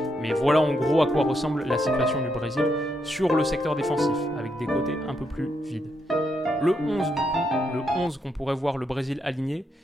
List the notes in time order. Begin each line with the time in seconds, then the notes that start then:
Already playing: C3 D#4 A4
0.29 G4 A#4
0.47 D#3 A4 C5
0.82 F4 A4
1.00 D4 F4
1.14 D3 D#4 G4
1.70 A4 C5
1.85 C3 D#5
1.93 D5
2.00 C5 D#5
2.57 D3 A#4 D5
3.29 D#3 G4 C5
3.81 F4 A4
3.97 D3 F4 B4
4.67 D2 B4 D5
5.38 D#3
6.09 D#3 A#4 D#5
6.45 D5 F5
6.79 D3
7.00 D#5 G5
7.17 G5 A#5
7.34 F5 A5
7.51 C3 D#5 G5
7.88 F5 G#5